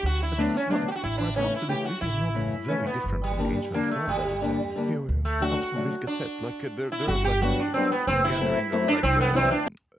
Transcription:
0.03 0.47 D2 medium
0.03 0.22 F#4 medium
0.23 0.39 E4 medium
0.38 0.55 D3 medium
0.38 0.55 F#3 soft
0.38 0.55 A3 soft
0.38 0.55 B3 soft
0.38 0.56 D4 medium
0.57 0.70 C#4 medium
0.70 0.87 D3 soft
0.70 0.88 F#3 soft
0.70 0.88 A3 soft
0.70 0.88 B3 soft
0.70 0.88 D4 medium
0.88 0.91 F#4 medium
0.88 0.95 G4 medium
0.96 1.03 F#4 medium
1.04 1.47 A1 medium
1.04 1.15 E4 medium
1.17 1.36 D4 medium
1.17 1.21 E4 soft
1.36 1.53 C#3 soft
1.36 1.54 E3 soft
1.36 1.54 A3 soft
1.36 1.54 C#4 medium
1.55 1.69 E4 medium
1.68 1.86 C#3 soft
1.68 1.86 E3 soft
1.68 1.87 A3 soft
1.68 1.87 C#4 medium
1.68 1.85 G4 medium
1.85 2.01 F#4 medium
2.01 2.47 A1 medium
2.01 2.72 E4 medium
2.34 2.53 C#3 medium
2.34 2.54 E3 soft
2.34 2.54 A3 soft
2.34 2.54 C#4 soft
2.68 2.88 C#3 soft
2.68 2.89 E3 soft
2.68 2.88 A3 soft
2.68 2.86 C#4 medium
2.68 2.89 C#4 soft
2.87 3.03 B3 medium
3.04 3.49 G1 medium
3.24 3.76 G3 medium
3.38 3.57 D3 soft
3.38 3.57 G3 soft
3.38 3.57 A#3 soft
3.38 3.57 D4 soft
3.73 3.91 D3 soft
3.73 3.92 G3 soft
3.73 3.91 A#3 soft
3.73 3.91 A#3 medium
3.73 3.92 D4 medium
3.91 4.08 A3 medium
4.08 4.52 G1 medium
4.08 4.89 G3 medium
4.41 4.59 D3 soft
4.41 4.59 G3 soft
4.41 4.60 A#3 soft
4.41 4.59 D4 medium
4.76 4.93 D3 soft
4.76 4.93 G3 soft
4.76 4.93 A#3 soft
4.76 4.94 D4 medium
5.09 5.52 D2 medium
5.25 5.42 A3 medium
5.40 5.58 D3 medium
5.40 5.59 F#3 medium
5.40 5.59 A3 soft
5.40 5.59 D4 medium
5.40 6.07 F#4 loud
5.76 5.93 D3 medium
5.76 5.93 F#3 soft
5.76 5.93 A3 medium
5.76 5.93 D4 soft
6.07 6.88 D4 medium
6.92 7.07 E4 medium
7.07 7.51 G1 medium
7.07 7.24 F#4 loud
7.25 7.42 G4 medium
7.42 7.59 F#3 medium
7.42 7.59 G3 soft
7.42 7.60 B3 medium
7.42 7.60 D4 medium
7.42 7.60 F#4 medium
7.59 7.73 D4 medium
7.74 7.92 F#3 medium
7.74 7.92 G3 medium
7.74 7.93 B3 soft
7.74 7.90 C4 medium
7.74 7.92 D4 medium
7.92 8.07 B3 medium
8.07 8.49 F#1 medium
8.07 8.25 C4 loud
8.24 8.85 E4 loud
8.40 8.57 F#3 medium
8.40 8.57 A3 medium
8.40 8.57 C4 medium
8.40 8.57 E4 medium
8.72 8.89 F#3 medium
8.72 8.88 A3 medium
8.72 8.89 C4 medium
8.72 8.89 E4 medium
8.88 9.03 D4 loud
9.03 9.45 C2 loud
9.03 9.20 C4 loud
9.20 9.35 B3 loud
9.33 9.51 E3 medium
9.33 9.51 G3 medium
9.33 9.52 C4 medium
9.33 9.50 C4 loud
9.33 9.52 E4 medium
9.51 9.68 D4 medium

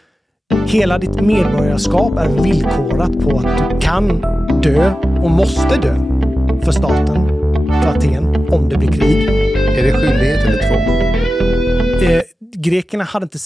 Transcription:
0.51 0.71 G1 medium
0.51 2.33 G3 medium
0.51 2.34 A3 medium
0.51 0.61 A3 medium
0.51 0.63 D4 medium
0.51 1.82 D4 medium
0.51 1.82 G4 medium
0.51 0.63 A4 loud
0.78 0.97 G1 medium
0.78 0.88 G3 medium
0.92 muted clean electric guitar stroke soft
1.05 1.24 G1 medium
1.18 1.27 A3 medium
1.31 1.51 G1 loud
1.31 1.54 D4 medium
1.31 1.54 A4 loud
1.31 muted clean electric guitar stroke soft
1.45 1.54 B3 medium
1.58 1.77 G1 medium
1.58 1.67 B3 medium
1.71 muted clean electric guitar stroke soft
1.85 2.04 G1 medium
1.85 1.97 D4 soft
1.85 1.97 B4 medium
1.98 2.07 A3 medium
1.98 2.23 C4 medium
1.98 2.23 A4 medium
2.11 2.30 G1 medium
2.24 2.34 A3 medium
2.24 2.36 B3 soft
2.24 2.37 G4 medium
2.36 2.76 E1 medium
2.36 4.45 G3 medium
2.36 4.46 B3 medium
2.36 4.46 E4 medium
2.36 4.46 G4 medium
2.36 muted clean electric guitar stroke soft
2.51 2.60 G3 medium
2.64 2.73 A3 medium
2.64 2.75 B3 medium
2.64 2.75 E4 medium
2.64 2.75 G4 loud
2.91 3.10 E1 loud
2.91 3.00 G3 medium
3.04 muted clean electric guitar stroke soft
3.17 3.36 E1 medium
3.30 3.40 A3 medium
3.44 3.63 E1 loud
3.44 3.66 B3 medium
3.44 3.66 E4 medium
3.44 3.66 G4 loud
3.44 muted clean electric guitar stroke soft
3.57 3.66 B3 medium
3.70 3.89 E1 loud
3.70 3.80 B3 medium
3.84 muted clean electric guitar stroke soft
3.97 4.16 E1 loud
4.10 4.19 A3 medium
4.23 4.43 E1 loud
4.23 4.73 E5 medium
4.23 muted clean electric guitar stroke soft
4.49 4.88 C2 medium
4.49 4.59 G3 medium
4.49 6.58 C4 medium
4.49 6.58 D4 medium
4.49 6.59 E4 medium
4.49 6.59 G4 medium
4.63 4.72 E3 medium
4.76 4.86 A3 medium
4.76 4.88 D4 medium
4.76 4.88 E4 medium
4.76 4.88 G4 loud
5.03 5.22 C2 medium
5.03 5.12 G3 medium
5.16 muted clean electric guitar stroke soft
5.30 5.49 C2 loud
5.43 5.52 A3 medium
5.56 5.75 C2 medium
5.56 5.79 D4 medium
5.56 5.79 E4 medium
5.56 5.79 G4 loud
5.56 muted clean electric guitar stroke soft
5.70 5.79 B3 medium
5.83 6.02 C2 medium
5.83 5.92 B3 medium
5.96 muted clean electric guitar stroke soft
6.09 6.28 C2 medium
6.23 6.32 A3 medium
6.36 6.55 C2 medium
6.49 6.58 A3 medium
6.62 6.81 C2 loud
6.62 muted clean electric guitar stroke soft
6.76 6.85 G3 medium
6.88 7.08 D2 loud
6.88 8.97 A3 medium
6.88 6.98 A3 medium
6.88 8.97 D4 medium
6.88 7.00 D4 medium
6.88 7.00 F#4 medium
6.88 8.98 F#4 medium
6.88 7.00 A4 medium
6.88 8.98 A4 medium
7.15 7.35 D2 loud
7.15 7.25 F#3 medium
7.29 muted clean electric guitar stroke soft
7.42 7.61 D2 loud
7.56 7.65 A3 medium
7.69 7.88 D2 loud
7.69 7.91 D4 medium
7.69 7.91 F#4 medium
7.69 7.91 A4 loud
7.69 muted clean electric guitar stroke soft
7.82 7.91 B3 medium
7.95 8.14 D2 loud
7.95 8.04 B3 medium
8.09 muted clean electric guitar stroke soft
8.22 8.41 D2 loud
8.35 8.44 A3 medium
8.48 8.67 D2 medium
8.48 muted clean electric guitar stroke soft
8.75 8.94 D2 medium
8.75 8.84 F#3 medium
8.88 8.97 E3 medium
9.00 9.20 G1 medium
9.00 10.83 A3 medium
9.00 9.11 A3 medium
9.00 10.83 D4 medium
9.00 10.84 G4 medium
9.00 9.55 A4 medium
9.00 10.84 A4 medium
9.28 9.47 G1 loud
9.28 9.37 G3 medium
9.41 muted clean electric guitar stroke soft
9.54 9.74 G1 loud
9.54 10.10 C5 medium
9.68 9.77 A3 medium
9.81 10.00 G1 medium
9.81 muted clean electric guitar stroke soft
9.94 10.03 B3 medium
10.07 10.27 G1 loud
10.07 10.16 B3 medium
10.07 10.61 D5 medium
10.21 muted clean electric guitar stroke soft
10.34 10.53 G1 medium
10.47 10.56 A3 medium
10.61 10.80 G1 medium
10.61 11.16 E5 loud
10.74 10.83 A3 medium
10.86 11.26 E1 loud
10.86 12.21 B3 medium
10.86 12.21 E4 medium
10.86 12.21 G4 medium
10.86 12.21 B4 medium
10.86 muted clean electric guitar stroke soft
11.01 11.10 G3 medium
11.14 11.23 A3 medium
11.14 12.21 B4 medium
11.40 11.59 E1 loud
11.40 11.49 G3 medium
11.53 muted clean electric guitar stroke soft
11.67 11.86 E1 medium
11.80 11.89 A3 medium
11.93 12.12 E1 medium
11.93 muted clean electric guitar stroke soft
12.07 12.16 B3 medium

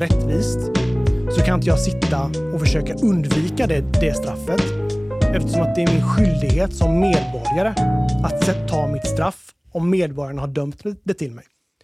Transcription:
0.09 0.61 G#1 loud
0.09 2.61 D#3 medium
0.09 2.62 F#3 medium
0.09 2.62 B3 medium
0.09 0.32 C#5 medium
0.09 kick loud
0.09 closed hi-hat medium
0.32 0.65 B4 medium
0.42 shaker soft
0.63 0.93 A4 medium
0.63 muted upright bass stroke soft
0.74 1.05 B1 medium
0.74 snare loud
0.74 closed hi-hat medium
0.95 1.28 G#4 medium
1.06 1.37 G#1 medium
1.06 kick medium
1.06 shaker soft
1.27 1.39 B4 medium
1.38 1.99 B1 medium
1.38 1.45 D#5 loud
1.38 kick medium
1.38 closed hi-hat medium
1.70 2.30 C#5 loud
1.70 kick medium
1.70 shaker soft
2.02 2.66 D#2 medium
2.02 snare loud
2.02 closed hi-hat medium
2.34 2.64 B4 medium
2.34 closed hi-hat medium
2.34 shaker soft
2.65 3.16 A#1 loud
2.65 5.17 D3 medium
2.65 5.17 G#3 medium
2.65 5.18 C4 medium
2.65 5.17 G4 medium
2.65 kick loud
2.65 closed hi-hat medium
2.98 shaker soft
3.19 muted upright bass stroke soft
3.30 3.60 G#1 medium
3.30 snare loud
3.30 closed hi-hat medium
3.62 3.92 C2 medium
3.62 shaker medium
3.94 4.44 D2 medium
3.94 4.14 D5 medium
3.94 kick loud
3.94 closed hi-hat medium
4.15 4.45 C5 medium
4.26 shaker medium
4.47 4.80 A#4 medium
4.47 muted upright bass stroke medium
4.58 5.18 G#1 medium
4.58 snare loud
4.58 closed hi-hat medium
4.79 5.12 G#4 medium
4.90 closed hi-hat soft
4.90 shaker soft
5.10 5.21 C5 medium
5.20 5.72 A1 loud
5.20 5.67 D#3 medium
5.20 5.67 G#3 medium
5.20 5.68 B3 medium
5.20 5.68 C#4 medium
5.20 5.29 D#5 loud
5.20 kick loud
5.20 closed hi-hat medium
5.53 6.19 E5 loud
5.53 shaker soft
5.74 muted upright bass stroke soft
5.86 6.46 B1 loud
5.86 snare loud
5.86 closed hi-hat medium
6.17 6.47 D#5 medium
6.17 kick medium
6.17 shaker soft
6.49 7.13 C#2 medium
6.49 kick loud
6.49 closed hi-hat medium
6.81 7.02 E5 medium
6.81 kick medium
6.81 shaker medium
7.02 7.46 F#5 loud
7.13 7.74 A#1 loud
7.13 snare loud
7.13 closed hi-hat medium
7.45 7.78 G#5 loud
7.45 closed hi-hat soft
7.45 shaker medium
7.76 8.27 B1 loud
7.76 8.69 C#3 medium
7.76 8.68 D#3 medium
7.76 8.68 A3 medium
7.76 8.31 F#5 loud
7.76 closed hi-hat medium
8.09 closed hi-hat soft
8.09 shaker soft
8.30 8.70 D5 medium
8.30 muted upright bass stroke soft
8.40 8.91 A1 loud
8.40 snare loud
8.40 closed hi-hat medium
8.72 9.05 D#5 medium
8.72 shaker soft
8.93 muted upright bass stroke soft
9.04 9.29 G#1 medium
9.04 9.26 C#5 medium
9.04 closed hi-hat medium

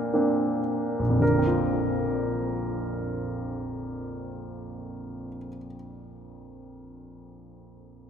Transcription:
0.00 1.18 A#2 medium
0.00 0.14 A#3 soft
0.00 0.14 C4 soft
0.00 0.15 D4 soft
0.00 0.60 A#4 medium
0.14 1.01 A#3 soft
0.14 1.01 C4 soft
0.14 1.01 D4 soft
0.99 5.27 A#1 soft
1.09 5.36 F2 soft
1.19 5.46 D3 soft
1.19 5.50 A#4 soft
1.28 5.56 A#3 soft
1.38 5.65 C4 soft
1.47 5.74 F4 soft

